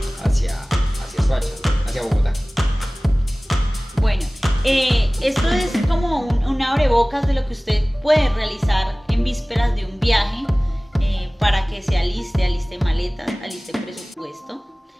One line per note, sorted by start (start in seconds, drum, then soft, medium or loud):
0.02 open hi-hat loud
0.02 cabasa medium
0.17 cabasa medium
0.25 kick loud
0.49 open hi-hat loud
0.49 cabasa medium
0.62 cabasa medium
0.71 kick loud
0.71 clap loud
0.71 cabasa soft
0.86 open hi-hat medium
0.94 open hi-hat loud
0.94 cabasa loud
1.10 cabasa medium
1.19 kick loud
1.19 clap soft
1.19 cabasa soft
1.42 open hi-hat loud
1.42 cabasa medium
1.56 cabasa medium
1.64 kick loud
1.64 clap loud
1.64 cabasa soft
1.87 open hi-hat loud
1.87 cabasa medium
2.02 cabasa medium
2.12 kick loud
2.12 cabasa soft
2.35 open hi-hat loud
2.35 cabasa medium
2.49 cabasa soft
2.58 kick loud
2.58 clap loud
2.58 cabasa soft
2.81 clap soft
2.81 open hi-hat loud
2.81 cabasa medium
2.95 cabasa medium
3.04 kick loud
3.04 cabasa soft
3.27 open hi-hat loud
3.27 cabasa medium
3.42 cabasa soft
3.51 kick loud
3.51 clap loud
3.51 cabasa soft
3.74 open hi-hat loud
3.74 cabasa medium
3.89 cabasa soft
3.97 kick loud
3.97 cabasa soft
4.21 open hi-hat loud
4.21 cabasa medium
4.36 cabasa soft
4.44 kick loud
4.44 clap loud
4.44 cabasa soft
4.58 open hi-hat medium
4.67 open hi-hat loud
4.67 cabasa medium
4.81 cabasa medium
4.91 kick loud
4.91 clap soft
4.91 cabasa soft
5.14 open hi-hat loud
5.14 cabasa medium
5.28 cabasa soft
5.37 kick loud
5.37 snare medium
5.37 clap loud
5.37 cabasa soft
5.51 snare medium
5.60 open hi-hat loud
5.60 cabasa loud
5.74 snare medium
5.74 cabasa medium
5.84 kick loud
6.30 kick loud
6.77 kick loud
7.23 kick medium
7.70 kick loud
8.16 kick loud
8.63 kick loud
9.09 kick loud
9.56 kick loud
10.02 kick loud
10.49 kick loud
10.95 kick loud
11.42 kick loud
11.88 kick loud
12.35 kick loud
12.81 kick loud
13.28 kick loud
13.28 snare soft
13.28 cabasa soft
13.50 open hi-hat loud
13.50 cabasa loud
13.65 cabasa soft
13.74 kick loud
13.74 snare soft
13.74 cabasa soft
13.97 open hi-hat loud
13.97 cabasa medium